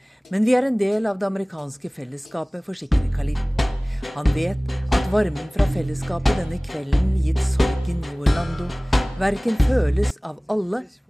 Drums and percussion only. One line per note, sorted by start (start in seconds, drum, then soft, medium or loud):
0.25 closed hi-hat soft
0.91 closed hi-hat soft
1.58 closed hi-hat soft
2.25 closed hi-hat medium
2.92 kick medium
2.92 snare soft
3.35 snare soft
3.59 kick medium
3.59 snare medium
3.59 hi-hat pedal medium
4.02 snare soft
4.25 kick medium
4.25 snare soft
4.68 snare soft
4.92 kick medium
4.92 snare medium
4.92 hi-hat pedal medium
5.35 snare soft
5.59 kick loud
5.59 snare soft
6.02 snare soft
6.25 kick medium
6.25 snare medium
6.25 hi-hat pedal medium
6.69 snare soft
6.92 kick medium
6.92 snare soft
7.36 snare soft
7.60 kick medium
7.60 snare loud
7.60 hi-hat pedal medium
8.03 snare soft
8.26 kick loud
8.26 snare soft
8.26 crash medium
8.69 snare soft
8.93 kick medium
8.93 snare loud
8.93 hi-hat pedal medium
9.36 snare soft
9.48 snare soft
9.59 kick loud
9.59 snare soft
10.02 snare soft